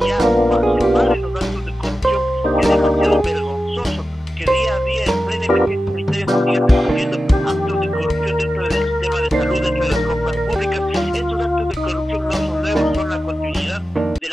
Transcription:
0.00 0.17 G1 medium
0.00 0.19 B4 medium
0.18 0.78 A#1 medium
0.18 1.13 A#3 medium
0.18 1.14 B3 medium
0.18 1.14 D4 medium
0.18 1.14 F4 medium
0.18 kick soft
0.18 snare medium
0.18 hi-hat pedal medium
0.18 ride medium
0.23 0.62 A#4 medium
0.63 0.81 G#4 medium
0.80 1.39 B1 medium
0.80 1.80 G4 medium
0.80 kick soft
0.80 ride medium
1.41 2.00 A#1 medium
1.41 kick soft
1.41 snare medium
1.41 hi-hat pedal medium
1.41 ride medium
1.83 snare medium
1.83 ride soft
2.02 2.61 C2 medium
2.02 2.60 C5 medium
2.02 kick soft
2.02 ride medium
2.44 3.20 A#3 medium
2.44 3.20 D4 medium
2.44 3.20 D#4 medium
2.44 3.21 G4 medium
2.63 3.22 D2 medium
2.63 3.04 A#4 medium
2.63 kick soft
2.63 snare medium
2.63 hi-hat pedal medium
2.63 ride medium
3.04 3.81 G#4 medium
3.04 ride soft
3.24 3.82 F2 medium
3.24 kick soft
3.24 ride medium
3.85 4.43 D#2 medium
3.85 kick soft
3.85 snare medium
3.85 hi-hat pedal medium
3.85 ride medium
4.27 ride soft
4.46 5.04 C2 medium
4.46 5.03 C5 loud
4.46 kick soft
4.46 ride medium
5.06 5.65 F2 medium
5.06 5.47 A#4 medium
5.06 kick soft
5.06 snare medium
5.06 hi-hat pedal medium
5.06 ride medium
5.49 5.65 B3 medium
5.49 5.65 D4 medium
5.49 5.65 F4 medium
5.49 6.24 G4 medium
5.49 5.66 A#4 medium
5.67 6.25 G2 medium
5.67 floor tom soft
5.87 floor tom medium
6.08 mid tom medium
6.27 6.86 B2 loud
6.27 6.88 B3 medium
6.27 6.88 D4 medium
6.27 6.88 F4 medium
6.27 6.89 G4 medium
6.27 snare soft
6.27 hi-hat pedal medium
6.69 kick medium
6.69 crash medium
6.88 7.47 C3 medium
6.88 8.59 D#3 medium
6.88 8.59 A#3 medium
6.88 8.60 D4 medium
6.88 kick soft
7.29 7.93 G4 medium
7.29 kick medium
7.29 ride medium
7.49 8.07 F2 medium
7.49 hi-hat pedal soft
7.93 8.72 A#4 medium
8.10 8.68 D#2 medium
8.10 kick soft
8.10 ride medium
8.70 9.29 D2 medium
8.70 9.28 A#4 medium
8.70 kick soft
8.70 snare medium
8.70 hi-hat pedal medium
8.70 ride medium
9.12 ride soft
9.31 9.89 C2 medium
9.31 11.01 D#3 medium
9.31 11.02 A#3 medium
9.31 11.02 D4 medium
9.31 9.90 C5 loud
9.31 kick soft
9.31 ride medium
9.90 10.50 A#1 medium
9.90 9.93 A4 medium
9.90 kick soft
9.90 snare medium
9.90 hi-hat pedal soft
9.90 ride medium
9.96 10.36 A#4 medium
10.33 ride soft
10.37 10.54 A#4 medium
10.52 11.11 D#2 medium
10.52 10.96 G4 medium
10.52 kick soft
10.52 ride medium
10.94 11.71 F4 medium
10.94 snare medium
10.94 ride medium
11.12 11.71 D2 medium
11.12 hi-hat pedal medium
11.73 12.32 C2 medium
11.73 13.53 D#4 medium
11.73 kick soft
11.73 ride medium
12.33 12.92 D2 medium
12.33 kick soft
12.33 snare medium
12.33 hi-hat pedal medium
12.33 ride medium
12.75 12.92 D#3 medium
12.75 12.93 A#3 medium
12.75 12.93 D4 medium
12.75 snare soft
12.94 13.53 D#2 medium
12.94 kick soft
12.94 ride medium
13.54 14.14 F2 medium
13.54 kick soft
13.54 snare medium
13.54 hi-hat pedal medium
13.54 ride medium
13.96 14.13 D#3 medium
13.96 14.14 A#3 medium
13.96 14.14 D4 medium

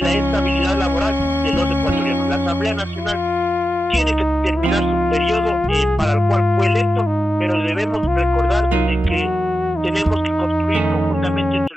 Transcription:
0.00 1.15 C#2 medium
0.00 1.88 F3 soft
0.00 2.78 C#4 medium
0.00 1.91 D#4 medium
0.00 3.89 F4 medium
0.00 3.89 D#5 medium
0.00 3.89 C#6 medium
1.19 1.51 D#2 medium
1.53 1.85 D2 medium
1.88 3.89 F2 medium
1.88 3.94 F3 soft
1.92 3.95 D#4 soft
2.95 3.99 F4 medium
3.93 5.60 C#2 medium
3.98 4.58 D#4 medium
4.56 4.69 E4 medium
4.63 8.03 F3 soft
4.63 8.04 C4 medium
4.63 5.70 F4 medium
4.68 8.05 D#4 medium
5.64 5.95 C2 medium
5.69 5.96 G#4 medium
5.98 7.98 G#2 medium
5.98 6.03 E4 medium
5.98 7.08 F4 loud
7.06 7.72 D#4 medium
7.74 8.09 D#4 medium
8.03 9.00 C2 medium
8.07 8.89 F4 loud
8.71 10.06 F#3 medium
8.71 10.06 A#3 medium
8.71 10.07 D#4 medium
9.04 10.01 E2 medium
9.09 9.79 F#4 medium
9.77 11.15 D#4 medium
10.06 11.68 F2 medium
10.74 11.68 D#3 soft
10.74 11.68 A3 soft
10.74 11.68 C#4 medium
11.13 11.68 C#4 medium

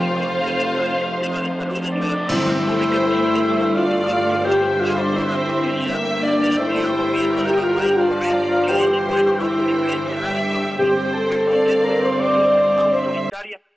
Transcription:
0.00 2.04 F1 medium
0.00 2.04 F2 medium
0.00 1.52 F4 medium
0.00 1.87 C5 medium
0.00 1.53 F5 medium
1.91 2.26 D4 medium
1.91 2.30 D5 medium
2.28 6.54 G1 medium
2.28 3.34 G2 loud
2.28 6.55 G2 medium
2.28 2.62 C4 medium
2.28 3.74 E4 loud
2.28 3.70 C5 medium
2.28 3.75 E5 medium
2.28 3.70 G5 medium
2.28 concert bass drum medium
2.28 crash medium
2.65 4.41 A3 medium
3.74 4.46 F4 medium
3.74 4.45 D5 medium
3.74 4.44 F5 medium
3.74 4.45 F5 medium
4.44 5.15 G3 medium
4.44 4.80 G4 loud
4.44 5.87 C5 medium
4.44 5.14 E5 medium
4.44 4.81 G5 medium
4.80 4.98 F4 medium
4.80 4.98 F5 medium
4.97 5.16 D4 medium
4.97 5.17 D5 medium
5.14 5.87 C4 medium
5.14 5.86 E4 medium
5.14 5.85 E5 medium
5.14 5.87 E5 medium
5.86 6.58 A#3 medium
5.86 6.22 E5 medium
5.86 7.97 G5 medium
6.21 6.55 D4 medium
6.21 6.58 D5 medium
6.21 6.59 D5 medium
6.57 10.74 G1 medium
6.57 10.74 G2 medium
6.57 6.92 A3 medium
6.57 7.45 E4 medium
6.57 7.29 C5 medium
6.57 7.47 E5 medium
6.93 7.98 G3 medium
7.28 7.97 A#4 medium
7.45 7.63 G4 loud
7.45 7.65 G5 medium
7.61 7.79 F4 medium
7.61 7.82 F5 medium
7.80 7.98 G4 medium
7.80 8.00 G5 medium
7.96 8.67 F3 medium
7.96 8.68 F4 loud
7.96 8.69 D5 medium
7.96 8.68 F5 medium
7.96 8.33 A5 medium
8.32 8.68 A#5 medium
8.68 9.03 E3 medium
8.68 9.38 G4 loud
8.68 9.37 C5 medium
8.68 9.40 G5 loud
8.68 9.37 C6 medium
9.04 10.07 E3 medium
9.38 10.07 E4 medium
9.38 10.07 C5 medium
9.38 10.08 E5 medium
9.38 10.07 G5 medium
10.08 10.78 G3 medium
10.08 10.78 E5 medium
10.08 10.76 G5 medium
10.77 13.30 G1 medium
10.77 13.30 G2 medium
10.77 11.80 G2 medium
10.77 13.30 C4 medium
10.77 11.10 G4 loud
10.77 11.44 C5 medium
10.77 11.43 G5 medium
10.77 11.14 G5 medium
11.12 11.83 A4 medium
11.12 11.86 A5 medium
11.48 12.20 D5 medium
11.48 12.19 F5 medium
11.83 12.01 A#4 medium
11.83 12.02 A#5 medium
12.01 12.19 C5 medium
12.01 12.21 C6 medium
12.18 12.91 C5 medium
12.18 12.90 D5 loud
12.18 12.90 F5 medium
12.18 12.91 D6 loud
12.92 13.30 C5 medium
12.92 13.30 E5 medium
12.92 13.30 C6 medium

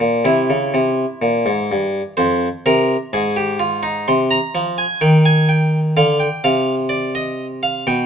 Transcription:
0.00 0.24 A#2 medium
0.00 0.21 F4 medium
0.25 0.48 C3 medium
0.25 2.13 E4 medium
0.50 0.73 C#3 medium
0.74 1.04 C3 medium
1.22 1.45 A#2 medium
1.46 1.69 G#2 medium
1.72 2.00 G2 medium
2.17 2.47 F2 medium
2.17 2.46 C5 medium
2.66 2.95 C3 medium
2.66 2.95 A#4 medium
3.13 4.05 G#2 medium
3.13 3.35 G#4 medium
3.36 3.59 G4 medium
3.60 3.82 F4 medium
3.83 4.06 D#4 medium
4.08 4.37 C3 medium
4.08 4.30 C6 loud
4.31 4.60 A#5 loud
4.55 4.84 F3 medium
4.78 5.01 G#5 loud
5.01 5.93 D#3 medium
5.01 5.25 G5 loud
5.25 5.48 G#5 loud
5.49 5.78 G5 loud
5.97 6.26 D3 medium
5.97 6.20 F5 loud
6.20 6.43 G5 medium
6.44 7.83 C3 medium
6.44 6.73 F5 loud
6.89 7.13 D5 loud
7.15 7.45 D#5 loud
7.63 7.86 F5 loud
7.87 8.05 B2 medium
7.87 8.05 G5 loud

